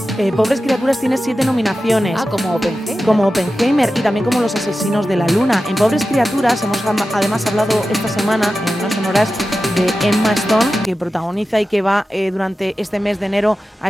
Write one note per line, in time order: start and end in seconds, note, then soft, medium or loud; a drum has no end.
0.00 1.62 A#2 medium
0.00 1.62 G3 medium
0.00 0.17 A3 medium
0.00 9.36 D4 medium
0.00 1.62 G4 medium
0.00 0.17 A4 medium
0.00 riser medium
0.09 1.03 A#2 medium
0.09 1.03 G3 medium
0.09 1.03 A#3 loud
0.09 0.17 A#5 loud
0.09 snare soft
0.20 1.56 A#3 medium
0.20 1.56 A#4 loud
0.20 0.26 A#4 medium
0.33 0.44 G4 loud
0.33 mid tom medium
0.45 0.50 D5 medium
0.45 snare medium
0.45 open hi-hat medium
0.57 0.65 A4 medium
0.69 0.80 A#4 loud
0.69 snare medium
0.81 0.86 A#4 medium
0.93 1.02 D5 medium
0.93 open hi-hat loud
1.05 1.24 A#2 medium
1.05 1.24 G3 medium
1.05 1.24 A3 loud
1.05 1.14 A#5 loud
1.17 1.26 G4 medium
1.30 1.38 D4 medium
1.41 1.47 D5 medium
1.41 snare medium
1.41 mid tom medium
1.41 open hi-hat medium
1.54 1.62 D5 loud
1.65 5.49 A2 medium
1.65 5.49 D3 medium
1.65 5.49 F#3 medium
1.65 3.02 A3 medium
1.65 5.49 F#4 medium
1.65 1.78 F#4 loud
1.65 3.02 A4 loud
1.65 snare medium
1.78 1.86 D5 medium
1.90 1.95 F#4 medium
1.90 mid tom medium
1.90 open hi-hat loud
2.02 2.96 D3 medium
2.02 2.96 F#3 medium
2.02 2.96 A3 loud
2.02 2.07 F#5 medium
2.14 2.23 D5 medium
2.26 2.38 D5 loud
2.26 mid tom medium
2.38 2.47 A4 medium
2.38 snare medium
2.38 open hi-hat loud
2.51 2.56 F#4 medium
2.62 2.74 A4 loud
2.62 snare medium
2.75 2.80 A4 medium
2.87 2.95 F#4 medium
2.87 open hi-hat loud
2.99 3.18 D3 medium
2.99 3.18 F#3 medium
2.99 3.18 A3 loud
2.99 3.07 F#5 medium
2.99 snare medium
3.11 3.55 A3 medium
3.11 3.55 A4 medium
3.11 3.22 D5 medium
3.23 3.34 D5 loud
3.35 3.40 F#4 medium
3.35 snare medium
3.35 open hi-hat loud
3.47 3.56 A4 medium
3.47 mid tom medium
3.59 4.04 C4 medium
3.59 3.71 A4 loud
3.59 4.04 C5 medium
3.59 snare medium
3.72 3.77 A4 medium
3.83 3.95 D5 loud
3.83 mid tom medium
3.83 open hi-hat loud
3.96 4.78 D3 medium
3.96 4.78 F#3 medium
3.96 4.78 A3 loud
3.96 4.04 A5 loud
3.96 snare medium
4.07 5.43 D4 medium
4.07 4.13 A4 medium
4.07 5.43 D5 medium
4.20 4.31 F#4 loud
4.20 mid tom medium
4.32 4.37 D5 medium
4.32 snare medium
4.32 open hi-hat medium
4.44 4.52 A4 medium
4.56 4.67 A4 loud
4.56 snare medium
4.68 4.73 A4 medium
4.80 5.14 D3 medium
4.80 5.14 F#3 medium
4.80 5.14 A3 loud
4.80 4.89 D5 medium
4.80 open hi-hat loud
4.93 5.01 A5 loud
5.04 5.13 F#4 medium
5.17 5.28 D3 medium
5.17 5.28 F#3 medium
5.17 5.28 A3 medium
5.17 5.25 D4 medium
5.28 5.34 D5 medium
5.28 snare medium
5.28 mid tom medium
5.28 open hi-hat medium
5.41 5.49 D5 loud
5.53 10.85 A#2 medium
5.53 10.85 G3 medium
5.53 6.48 G3 medium
5.53 9.36 A3 medium
5.53 10.85 G4 medium
5.53 6.48 G4 medium
5.53 5.65 G4 medium
5.53 snare medium
5.53 shaker medium
5.65 5.73 D5 medium
5.65 shaker soft
5.77 5.82 G4 medium
5.77 snare medium
5.77 mid tom medium
5.77 open hi-hat loud
5.77 shaker soft
5.89 6.48 A#2 medium
5.89 6.48 G3 medium
5.89 6.48 A3 medium
5.89 5.94 G5 medium
5.89 shaker soft
6.01 6.10 D5 medium
6.01 snare medium
6.01 shaker medium
6.14 6.25 D5 medium
6.14 mid tom medium
6.14 shaker soft
6.25 6.34 A#4 medium
6.25 snare medium
6.25 open hi-hat medium
6.38 6.43 F#4 medium
6.38 shaker soft
6.49 7.44 G3 medium
6.49 6.61 G4 medium
6.49 7.44 G4 loud
6.49 snare medium
6.49 shaker medium
6.62 6.70 D5 loud
6.62 shaker soft
6.74 6.79 G4 medium
6.74 snare medium
6.74 open hi-hat loud
6.86 7.44 A#2 medium
6.86 7.44 G3 medium
6.86 7.44 A3 medium
6.86 6.91 G5 medium
6.86 shaker soft
6.98 7.07 D5 medium
6.98 snare medium
6.98 shaker medium
7.10 7.21 D5 loud
7.10 shaker soft
7.22 7.31 A#4 medium
7.22 snare medium
7.22 open hi-hat loud
7.22 shaker soft
7.34 7.39 F#4 medium
7.34 mid tom medium
7.34 shaker soft
7.40 shaker soft
7.46 8.41 G3 medium
7.46 8.41 G4 loud
7.46 7.58 G4 loud
7.46 snare medium
7.46 shaker medium
7.59 7.67 D5 medium
7.59 shaker soft
7.70 7.76 G4 medium
7.70 snare medium
7.70 mid tom medium
7.70 open hi-hat loud
7.70 shaker soft
7.83 8.41 A#2 medium
7.83 8.41 G3 medium
7.83 8.41 A3 loud
7.83 7.88 G5 medium
7.83 shaker soft
7.95 8.03 D5 medium
7.95 snare medium
7.95 shaker medium
8.07 8.18 D5 loud
8.07 mid tom medium
8.07 shaker soft
8.19 8.28 A#4 medium
8.19 snare medium
8.19 open hi-hat medium
8.31 8.36 F#4 medium
8.31 shaker soft
8.43 9.38 G3 medium
8.43 8.55 G4 loud
8.43 9.38 G4 loud
8.43 snare medium
8.43 shaker medium
8.55 8.64 D5 loud
8.55 shaker soft
8.67 8.72 G4 loud
8.67 snare medium
8.67 open hi-hat loud
8.80 9.38 A#2 medium
8.80 9.38 G3 medium
8.80 9.38 A3 loud
8.80 8.85 G5 medium
8.80 shaker soft
8.91 9.00 D5 medium
8.91 snare medium
8.91 shaker medium
9.04 9.15 D5 loud
9.04 shaker soft
9.15 9.24 A#4 medium
9.15 snare medium
9.15 mid tom loud
9.15 open hi-hat medium
9.15 shaker soft
9.28 9.33 F#4 medium
9.28 shaker soft
9.34 shaker soft
9.40 10.85 D#3 medium
9.40 9.86 G3 medium
9.40 10.85 D#4 medium
9.40 9.52 G4 loud
9.40 9.86 G4 loud
9.40 snare medium
9.40 shaker medium
9.52 9.60 D5 medium
9.52 snare medium
9.52 shaker soft
9.64 9.69 G4 loud
9.64 snare medium
9.64 mid tom medium
9.64 open hi-hat loud
9.64 shaker soft
9.76 9.86 A#2 medium
9.76 9.86 G3 medium
9.76 9.86 A3 loud
9.76 9.81 G5 medium
9.76 snare medium
9.76 shaker soft
9.88 10.35 G3 medium
9.88 10.35 G4 loud
9.88 10.00 G4 loud
9.88 snare medium
9.88 shaker medium
10.01 10.09 D5 loud
10.01 snare medium
10.01 mid tom medium
10.01 shaker soft
10.12 10.18 G4 loud
10.12 snare medium
10.12 open hi-hat medium
10.25 10.35 A#2 medium
10.25 10.35 G3 medium
10.25 10.35 A3 loud
10.25 10.30 G5 medium
10.25 snare medium
10.25 shaker soft
10.37 10.83 G3 medium
10.37 10.83 G4 loud
10.37 10.49 G4 loud
10.37 snare loud
10.37 shaker medium
10.49 10.57 D5 loud
10.49 snare medium
10.49 shaker soft
10.61 10.66 G4 loud
10.61 snare loud
10.61 open hi-hat loud
10.73 10.83 A#2 medium
10.73 10.83 G3 medium
10.73 10.83 A3 loud
10.73 10.78 G5 medium
10.73 snare medium
10.73 shaker soft